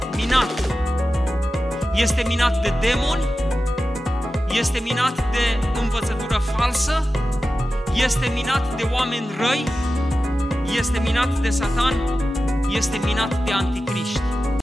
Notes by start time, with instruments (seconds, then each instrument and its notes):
Already playing: kora E4 F#4 G#4 A#4 C#5
0.02 tine electric piano D#3 A#3 C#4 F#4, cross-stick, high agogo, shaker
0.14 kick, snare, low woodblock, shaker
0.22 snare
0.30 sub bass D#1, snare, shaker
0.36 snare
0.42 tine electric piano D#3 A#3 C#4 F#4, kora F#4 A#4, snare, high agogo, shaker
0.50 snare
0.58 sub bass B1, snare, shaker
0.64 snare
0.70 sub bass C#2, tine electric piano E3 B3 D#4 F#4, kora G#4 B4, soft synth lead B4, kick, cross-stick, shaker
0.86 high agogo, shaker
0.98 kora A#4 C#5, soft synth lead C#5, shaker
1.14 sub bass B1, tine electric piano E3 B3 D#4 F#4, kick, shaker
1.27 kora G#4 B4, low woodblock, shaker
1.42 high agogo, shaker
1.54 tine electric piano E3 B3 D#4 F#4, kora A#4 C#5, kick, cross-stick, shaker
1.71 kora G#4 B4, shaker
1.81 sub bass C#2, soft synth lead E5, kick, high agogo, shaker
1.98 kora E4 G#4, shaker
2.10 kora E4 G#4, kick, cross-stick, shaker
2.26 sub bass E2, cross-stick, high agogo, shaker
2.38 sub bass B1, soft synth lead E5, low woodblock, shaker
2.54 shaker
2.66 sub bass E1, tine electric piano E3 B3 D#4 F#4, kora G#4 B4, cross-stick, mid tom, high agogo, shaker
2.83 shaker
2.94 sub bass F#1, tine electric piano E3 B3 C#4 F#4, kora F#4 B4, soft synth lead C#5, kick, cross-stick, shaker
3.10 high agogo, shaker
3.22 kora A#4 C#5, shaker
3.38 sub bass G#1, tine electric piano E3 B3 C#4 F#4, shaker
3.51 kora F#4 B4, soft synth lead B4, low woodblock, shaker
3.66 high agogo, shaker
3.78 tine electric piano E3 B3 C#4 F#4, kora A#4 C#5, kick, cross-stick, shaker
3.95 kora G#4 B4, shaker
4.05 tine electric piano E3 B3 C#4 F#4, kick, high agogo, shaker
4.22 kora E4 G#4, shaker
4.34 kora E4 G#4, kick, cross-stick, shaker
4.50 tine electric piano E3 B3 C#4 F#4, cross-stick, high agogo, shaker
4.63 kick, low woodblock, shaker
4.78 shaker
4.90 tine electric piano E3 B3 C#4 F#4, kora G#4 B4, cross-stick, mid tom, high agogo, shaker
5.08 shaker
5.18 sub bass G#1, tine electric piano D#3 G#3 B3 F#4, kora G#4 B4, kick, cross-stick, shaker
5.34 high agogo, shaker
5.46 kora A#4 C#5, shaker
5.62 sub bass F#1, tine electric piano D#3 G#3 B3 F#4, kick, shaker
5.75 kora G#4 B4, low woodblock, shaker
5.90 high agogo, shaker
6.02 tine electric piano D#3 G#3 B3 F#4, kora A#4 C#5, kick, cross-stick, shaker
6.19 kora G#4 B4, shaker
6.30 sub bass G#1, kick, high agogo, shaker
6.46 kora E4 G#4, shaker
6.59 kora E4 G#4, kick, cross-stick, shaker
6.74 sub bass B1, cross-stick, high agogo, shaker
6.87 sub bass G#1, low woodblock, shaker
7.03 shaker
7.14 sub bass F#1, tine electric piano D#3 G#3 B3 F#4, kora G#4 B4, cross-stick, mid tom, high agogo, shaker
7.32 shaker
7.42 sub bass D#1, tine electric piano D#3 A#3 C#4 F#4, kora F#4 A#4, kick, cross-stick, shaker
7.59 mid tom, high agogo, shaker
7.71 kora A#4 C#5, shaker
7.87 sub bass F#1, tine electric piano D#3 A#3 C#4 F#4, kick, shaker
7.99 kora F#4 A#4, low woodblock, shaker
8.15 mid tom, high agogo, shaker
8.27 tine electric piano D#3 A#3 C#4 F#4, kora A#4 C#5, kick, cross-stick, shaker
8.44 kora F#4 A#4, shaker
8.54 tine electric piano D#3 A#3 C#4 F#4, kick, high agogo, shaker
8.71 kora E4 G#4, shaker
8.83 kora E4 G#4, kick, cross-stick, shaker
8.99 tine electric piano D#3 A#3 C#4 F#4, cross-stick, high agogo, shaker
9.39 tine electric piano D#3 A#3 C#4 F#4, soft synth lead A#3, kora F#4 A#4
9.67 sub bass C#2, tine electric piano E3 B3 D#4 F#4, soft synth lead B3, kora G#4 B4, kick, cross-stick, crash, shaker
9.83 high agogo, shaker
9.95 soft synth lead C#4, kora A#4 C#5, shaker
10.11 sub bass B1, tine electric piano E3 B3 D#4 F#4, kick, shaker
10.24 soft synth lead C#4, kora G#4 B4, shaker
10.39 high agogo, shaker
10.51 tine electric piano E3 B3 D#4 F#4, soft synth lead C#4, kora A#4 C#5, kick, cross-stick, shaker
10.68 kora G#4 B4, shaker
10.78 sub bass C#2, soft synth lead B3, kick, high agogo, shaker
10.95 kora E4 G#4, shaker
11.07 soft synth lead C#4, kora E4 G#4, kick, cross-stick, shaker
11.23 sub bass E2, cross-stick, high agogo, shaker
11.35 sub bass B1, soft synth lead C#4, low woodblock, shaker
11.51 shaker
11.63 sub bass E1, tine electric piano E3 B3 D#4 F#4, soft synth lead E4, kora G#4 B4, cross-stick, mid tom, open hi-hat, high agogo, shaker
11.80 shaker
11.91 sub bass F#1, tine electric piano E3 B3 C#4 F#4, kora F#4 B4, kick, cross-stick, shaker
12.07 high agogo, shaker
12.19 soft synth lead C#4, kora A#4 C#5, shaker
12.35 sub bass G#1, tine electric piano E3 B3 C#4 F#4, shaker
12.48 kora F#4 B4, shaker
12.63 high agogo, shaker
12.75 tine electric piano E3 B3 C#4 F#4, kora A#4 C#5, kick, cross-stick, shaker
12.92 kora G#4 B4, shaker
13.02 tine electric piano E3 B3 C#4 F#4, soft synth lead B3, kick, high agogo, shaker
13.19 kora E4 G#4, shaker
13.31 soft synth lead B3, kora E4 G#4, kick, cross-stick, shaker
13.47 tine electric piano E3 B3 C#4 F#4, cross-stick, high agogo, shaker
13.60 kick, low woodblock, shaker
13.76 shaker
13.87 soft synth lead G#3, kora G#4 B4, cross-stick, mid tom, open hi-hat, high agogo, shaker
14.05 shaker
14.15 sub bass G#1, tine electric piano D#3 G#3 B3 F#4, soft synth lead B3, kora G#4 B4, kick, cross-stick, shaker
14.31 high agogo, shaker
14.44 soft synth lead C#4, kora A#4 C#5, shaker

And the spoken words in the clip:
minat este minat de demoni, este minat de învățătură falsă, este minat de oameni răi, este minat de satan, este minat de anticriști.